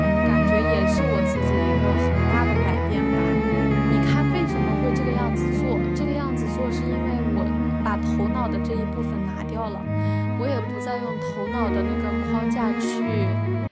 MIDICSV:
0, 0, Header, 1, 5, 480
1, 0, Start_track
1, 0, Key_signature, 5, "minor"
1, 0, Tempo, 764331
1, 858, Tempo, 786370
1, 1811, Time_signature, 4, 2, 24, 8
1, 2778, Tempo, 831025
1, 3258, Tempo, 898204
1, 5658, Tempo, 819672
1, 6618, Tempo, 782269
1, 7971, End_track
2, 0, Start_track
2, 0, Title_t, "Cello"
2, 0, Program_c, 0, 42
2, 0, Note_on_c, 0, 75, 119
2, 617, Note_on_c, 0, 73, 104
2, 626, Note_off_c, 0, 75, 0
2, 855, Note_on_c, 0, 71, 106
2, 865, Note_off_c, 0, 73, 0
2, 1327, Note_off_c, 0, 71, 0
2, 1331, Note_on_c, 0, 68, 106
2, 1581, Note_on_c, 0, 70, 95
2, 1590, Note_off_c, 0, 68, 0
2, 1709, Note_on_c, 0, 71, 84
2, 1718, Note_off_c, 0, 70, 0
2, 1803, Note_off_c, 0, 71, 0
2, 1806, Note_on_c, 0, 69, 100
2, 2289, Note_on_c, 0, 68, 101
2, 2298, Note_off_c, 0, 69, 0
2, 2769, Note_on_c, 0, 67, 83
2, 2778, Note_off_c, 0, 68, 0
2, 3254, Note_on_c, 0, 65, 85
2, 3262, Note_off_c, 0, 67, 0
2, 3723, Note_off_c, 0, 65, 0
2, 3726, Note_on_c, 0, 65, 80
2, 4207, Note_on_c, 0, 63, 63
2, 4215, Note_off_c, 0, 65, 0
2, 5419, Note_off_c, 0, 63, 0
2, 5657, Note_on_c, 0, 63, 75
2, 6030, Note_on_c, 0, 68, 70
2, 6039, Note_off_c, 0, 63, 0
2, 6134, Note_on_c, 0, 71, 81
2, 6142, Note_off_c, 0, 68, 0
2, 6613, Note_on_c, 0, 70, 80
2, 6622, Note_off_c, 0, 71, 0
2, 6745, Note_on_c, 0, 66, 69
2, 6754, Note_off_c, 0, 70, 0
2, 6848, Note_on_c, 0, 68, 74
2, 6858, Note_off_c, 0, 66, 0
2, 7209, Note_off_c, 0, 68, 0
2, 7214, Note_on_c, 0, 70, 67
2, 7327, Note_off_c, 0, 70, 0
2, 7331, Note_on_c, 0, 68, 69
2, 7449, Note_on_c, 0, 66, 70
2, 7458, Note_off_c, 0, 68, 0
2, 7563, Note_on_c, 0, 64, 73
2, 7572, Note_off_c, 0, 66, 0
2, 7838, Note_on_c, 0, 66, 66
2, 7847, Note_off_c, 0, 64, 0
2, 7889, Note_on_c, 0, 64, 64
2, 7898, Note_off_c, 0, 66, 0
2, 7948, Note_on_c, 0, 63, 58
2, 7957, Note_off_c, 0, 64, 0
2, 7971, Note_off_c, 0, 63, 0
2, 7971, End_track
3, 0, Start_track
3, 0, Title_t, "Cello"
3, 0, Program_c, 1, 42
3, 17, Note_on_c, 1, 63, 69
3, 144, Note_on_c, 1, 58, 69
3, 153, Note_off_c, 1, 63, 0
3, 259, Note_on_c, 1, 63, 71
3, 268, Note_off_c, 1, 58, 0
3, 372, Note_off_c, 1, 63, 0
3, 376, Note_on_c, 1, 58, 71
3, 499, Note_on_c, 1, 63, 66
3, 509, Note_off_c, 1, 58, 0
3, 617, Note_on_c, 1, 58, 71
3, 626, Note_off_c, 1, 63, 0
3, 734, Note_on_c, 1, 63, 65
3, 743, Note_off_c, 1, 58, 0
3, 850, Note_off_c, 1, 63, 0
3, 854, Note_on_c, 1, 56, 72
3, 979, Note_on_c, 1, 59, 71
3, 988, Note_off_c, 1, 56, 0
3, 1091, Note_on_c, 1, 56, 70
3, 1100, Note_off_c, 1, 59, 0
3, 1207, Note_on_c, 1, 59, 63
3, 1216, Note_off_c, 1, 56, 0
3, 1319, Note_off_c, 1, 59, 0
3, 1323, Note_on_c, 1, 56, 73
3, 1444, Note_on_c, 1, 59, 65
3, 1453, Note_off_c, 1, 56, 0
3, 1565, Note_on_c, 1, 56, 64
3, 1574, Note_off_c, 1, 59, 0
3, 1692, Note_on_c, 1, 59, 59
3, 1702, Note_off_c, 1, 56, 0
3, 1810, Note_off_c, 1, 59, 0
3, 1814, Note_on_c, 1, 57, 70
3, 1933, Note_on_c, 1, 61, 63
3, 1942, Note_off_c, 1, 57, 0
3, 2053, Note_on_c, 1, 57, 68
3, 2062, Note_off_c, 1, 61, 0
3, 2175, Note_on_c, 1, 61, 61
3, 2184, Note_off_c, 1, 57, 0
3, 2281, Note_off_c, 1, 61, 0
3, 2285, Note_on_c, 1, 57, 63
3, 2410, Note_on_c, 1, 61, 60
3, 2419, Note_off_c, 1, 57, 0
3, 2528, Note_on_c, 1, 57, 57
3, 2537, Note_off_c, 1, 61, 0
3, 2647, Note_on_c, 1, 61, 58
3, 2656, Note_off_c, 1, 57, 0
3, 2764, Note_off_c, 1, 61, 0
3, 2767, Note_on_c, 1, 59, 57
3, 2887, Note_on_c, 1, 62, 54
3, 2895, Note_off_c, 1, 59, 0
3, 3004, Note_on_c, 1, 59, 54
3, 3012, Note_off_c, 1, 62, 0
3, 3120, Note_on_c, 1, 62, 52
3, 3129, Note_off_c, 1, 59, 0
3, 3249, Note_off_c, 1, 62, 0
3, 3252, Note_on_c, 1, 59, 58
3, 3363, Note_on_c, 1, 62, 51
3, 3371, Note_off_c, 1, 59, 0
3, 3479, Note_on_c, 1, 59, 49
3, 3487, Note_off_c, 1, 62, 0
3, 3605, Note_on_c, 1, 62, 46
3, 3613, Note_off_c, 1, 59, 0
3, 3721, Note_off_c, 1, 62, 0
3, 3724, Note_on_c, 1, 59, 49
3, 3852, Note_on_c, 1, 63, 46
3, 3860, Note_off_c, 1, 59, 0
3, 3974, Note_on_c, 1, 59, 52
3, 3982, Note_off_c, 1, 63, 0
3, 4100, Note_on_c, 1, 63, 50
3, 4108, Note_off_c, 1, 59, 0
3, 4208, Note_off_c, 1, 63, 0
3, 4211, Note_on_c, 1, 59, 49
3, 4335, Note_on_c, 1, 63, 45
3, 4343, Note_off_c, 1, 59, 0
3, 4452, Note_on_c, 1, 59, 46
3, 4460, Note_off_c, 1, 63, 0
3, 4571, Note_on_c, 1, 63, 43
3, 4579, Note_off_c, 1, 59, 0
3, 4692, Note_off_c, 1, 63, 0
3, 4695, Note_on_c, 1, 58, 45
3, 4813, Note_on_c, 1, 63, 48
3, 4821, Note_off_c, 1, 58, 0
3, 4940, Note_on_c, 1, 58, 46
3, 4948, Note_off_c, 1, 63, 0
3, 5062, Note_on_c, 1, 63, 48
3, 5070, Note_off_c, 1, 58, 0
3, 5179, Note_off_c, 1, 63, 0
3, 5182, Note_on_c, 1, 58, 49
3, 5305, Note_on_c, 1, 63, 42
3, 5313, Note_off_c, 1, 58, 0
3, 5427, Note_on_c, 1, 58, 48
3, 5435, Note_off_c, 1, 63, 0
3, 5546, Note_on_c, 1, 63, 43
3, 5554, Note_off_c, 1, 58, 0
3, 5659, Note_off_c, 1, 63, 0
3, 5663, Note_on_c, 1, 51, 53
3, 5786, Note_on_c, 1, 56, 47
3, 5794, Note_off_c, 1, 51, 0
3, 5911, Note_on_c, 1, 59, 54
3, 5919, Note_off_c, 1, 56, 0
3, 6026, Note_on_c, 1, 63, 50
3, 6035, Note_off_c, 1, 59, 0
3, 6141, Note_on_c, 1, 59, 54
3, 6149, Note_off_c, 1, 63, 0
3, 6263, Note_on_c, 1, 56, 49
3, 6271, Note_off_c, 1, 59, 0
3, 6382, Note_on_c, 1, 51, 53
3, 6391, Note_off_c, 1, 56, 0
3, 6503, Note_on_c, 1, 56, 49
3, 6512, Note_off_c, 1, 51, 0
3, 6615, Note_off_c, 1, 56, 0
3, 6619, Note_on_c, 1, 59, 51
3, 6739, Note_on_c, 1, 63, 54
3, 6749, Note_off_c, 1, 59, 0
3, 6864, Note_on_c, 1, 59, 51
3, 6873, Note_off_c, 1, 63, 0
3, 6979, Note_on_c, 1, 56, 51
3, 6988, Note_off_c, 1, 59, 0
3, 7095, Note_on_c, 1, 51, 56
3, 7105, Note_off_c, 1, 56, 0
3, 7217, Note_on_c, 1, 56, 49
3, 7226, Note_off_c, 1, 51, 0
3, 7331, Note_on_c, 1, 59, 50
3, 7340, Note_off_c, 1, 56, 0
3, 7453, Note_on_c, 1, 63, 48
3, 7462, Note_off_c, 1, 59, 0
3, 7574, Note_off_c, 1, 63, 0
3, 7581, Note_on_c, 1, 52, 52
3, 7696, Note_on_c, 1, 56, 45
3, 7706, Note_off_c, 1, 52, 0
3, 7821, Note_on_c, 1, 58, 52
3, 7830, Note_off_c, 1, 56, 0
3, 7937, Note_on_c, 1, 61, 51
3, 7946, Note_off_c, 1, 58, 0
3, 7971, Note_off_c, 1, 61, 0
3, 7971, End_track
4, 0, Start_track
4, 0, Title_t, "Cello"
4, 0, Program_c, 2, 42
4, 23, Note_on_c, 2, 55, 70
4, 144, Note_on_c, 2, 51, 66
4, 154, Note_off_c, 2, 55, 0
4, 269, Note_on_c, 2, 55, 65
4, 279, Note_off_c, 2, 51, 0
4, 377, Note_off_c, 2, 55, 0
4, 381, Note_on_c, 2, 51, 72
4, 501, Note_on_c, 2, 55, 69
4, 510, Note_off_c, 2, 51, 0
4, 625, Note_on_c, 2, 51, 68
4, 634, Note_off_c, 2, 55, 0
4, 740, Note_on_c, 2, 55, 64
4, 749, Note_off_c, 2, 51, 0
4, 854, Note_off_c, 2, 55, 0
4, 857, Note_on_c, 2, 47, 75
4, 981, Note_on_c, 2, 52, 67
4, 990, Note_off_c, 2, 47, 0
4, 1092, Note_on_c, 2, 47, 69
4, 1101, Note_off_c, 2, 52, 0
4, 1212, Note_on_c, 2, 52, 69
4, 1221, Note_off_c, 2, 47, 0
4, 1329, Note_off_c, 2, 52, 0
4, 1333, Note_on_c, 2, 47, 68
4, 1452, Note_on_c, 2, 52, 63
4, 1461, Note_off_c, 2, 47, 0
4, 1569, Note_on_c, 2, 47, 63
4, 1578, Note_off_c, 2, 52, 0
4, 1691, Note_on_c, 2, 52, 62
4, 1700, Note_off_c, 2, 47, 0
4, 1804, Note_off_c, 2, 52, 0
4, 1807, Note_on_c, 2, 49, 70
4, 1932, Note_on_c, 2, 52, 63
4, 1941, Note_off_c, 2, 49, 0
4, 2054, Note_on_c, 2, 49, 56
4, 2063, Note_off_c, 2, 52, 0
4, 2170, Note_on_c, 2, 52, 62
4, 2179, Note_off_c, 2, 49, 0
4, 2289, Note_off_c, 2, 52, 0
4, 2293, Note_on_c, 2, 49, 69
4, 2403, Note_on_c, 2, 52, 59
4, 2412, Note_off_c, 2, 49, 0
4, 2527, Note_on_c, 2, 49, 55
4, 2536, Note_off_c, 2, 52, 0
4, 2658, Note_on_c, 2, 52, 54
4, 2667, Note_off_c, 2, 49, 0
4, 2771, Note_off_c, 2, 52, 0
4, 2775, Note_on_c, 2, 53, 63
4, 2892, Note_on_c, 2, 56, 55
4, 2901, Note_off_c, 2, 53, 0
4, 3010, Note_on_c, 2, 53, 53
4, 3018, Note_off_c, 2, 56, 0
4, 3135, Note_on_c, 2, 56, 53
4, 3144, Note_off_c, 2, 53, 0
4, 3255, Note_off_c, 2, 56, 0
4, 3259, Note_on_c, 2, 53, 52
4, 3373, Note_on_c, 2, 56, 47
4, 3381, Note_off_c, 2, 53, 0
4, 3484, Note_on_c, 2, 53, 49
4, 3492, Note_off_c, 2, 56, 0
4, 3604, Note_on_c, 2, 56, 45
4, 3612, Note_off_c, 2, 53, 0
4, 3728, Note_off_c, 2, 56, 0
4, 3731, Note_on_c, 2, 51, 58
4, 3858, Note_on_c, 2, 56, 49
4, 3866, Note_off_c, 2, 51, 0
4, 3978, Note_on_c, 2, 51, 46
4, 3986, Note_off_c, 2, 56, 0
4, 4101, Note_on_c, 2, 56, 45
4, 4109, Note_off_c, 2, 51, 0
4, 4217, Note_off_c, 2, 56, 0
4, 4220, Note_on_c, 2, 51, 49
4, 4335, Note_on_c, 2, 56, 46
4, 4343, Note_off_c, 2, 51, 0
4, 4448, Note_on_c, 2, 51, 47
4, 4456, Note_off_c, 2, 56, 0
4, 4572, Note_on_c, 2, 56, 46
4, 4580, Note_off_c, 2, 51, 0
4, 4691, Note_off_c, 2, 56, 0
4, 4695, Note_on_c, 2, 51, 50
4, 4816, Note_on_c, 2, 55, 48
4, 4824, Note_off_c, 2, 51, 0
4, 4935, Note_on_c, 2, 51, 45
4, 4943, Note_off_c, 2, 55, 0
4, 5061, Note_on_c, 2, 55, 47
4, 5069, Note_off_c, 2, 51, 0
4, 5180, Note_off_c, 2, 55, 0
4, 5183, Note_on_c, 2, 51, 49
4, 5306, Note_on_c, 2, 55, 43
4, 5314, Note_off_c, 2, 51, 0
4, 5428, Note_on_c, 2, 51, 46
4, 5436, Note_off_c, 2, 55, 0
4, 5547, Note_on_c, 2, 55, 44
4, 5555, Note_off_c, 2, 51, 0
4, 5660, Note_off_c, 2, 55, 0
4, 6620, Note_on_c, 2, 58, 78
4, 7971, Note_off_c, 2, 58, 0
4, 7971, End_track
5, 0, Start_track
5, 0, Title_t, "Cello"
5, 0, Program_c, 3, 42
5, 0, Note_on_c, 3, 39, 83
5, 859, Note_off_c, 3, 39, 0
5, 862, Note_on_c, 3, 40, 84
5, 1818, Note_on_c, 3, 37, 87
5, 1827, Note_off_c, 3, 40, 0
5, 2780, Note_off_c, 3, 37, 0
5, 2783, Note_on_c, 3, 38, 70
5, 3735, Note_on_c, 3, 39, 61
5, 3743, Note_off_c, 3, 38, 0
5, 5544, Note_off_c, 3, 39, 0
5, 5659, Note_on_c, 3, 44, 64
5, 6065, Note_off_c, 3, 44, 0
5, 6624, Note_on_c, 3, 39, 64
5, 7022, Note_off_c, 3, 39, 0
5, 7580, Note_on_c, 3, 44, 65
5, 7971, Note_off_c, 3, 44, 0
5, 7971, End_track
0, 0, End_of_file